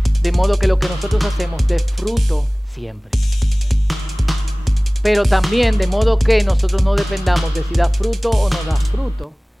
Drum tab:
CC |--------------------------------|--------------------------------|x-------------------------------|--------------------------------|
HH |x-x-x-x-x-x-x---x-x-x-x-x-x-x---|x-x-x-x-x-x-o-------------------|x-x-x-x-x-x-x---x-x-x-x-x-x-x---|x-x-x-x-x-x-o---x-x-x-x-x-x-x---|
CP |----------------x-------x-------|--------------------------------|----------------x-------x-------|----------------x---------------|
SD |----------------o-------o-------|--------------------------------|----------------o-------o-------|----------------o---------------|
BD |o-----o-----o---------o---------|o-----------o-------------------|o-----o-----o---------o---------|o-----------o-------o-------o---|

CC |--------------------------------|--------------------------------|
HH |x-x-x-x-x-x-x---x-x-x-x-x-x-x---|x-x-x-x-x-x-o---x-x-xxxx--------|
CP |----------------x-------x-------|----------------x---------------|
SD |----------------o-------o-------|----------------o---------------|
BD |o-----o-----o---------o---------|o-----------o-------o-----------|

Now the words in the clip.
de modo que lo que nosotros hacemos dé fruto siempre. Pero también de modo que nosotros no dependamos de si da fruto o no da fruto,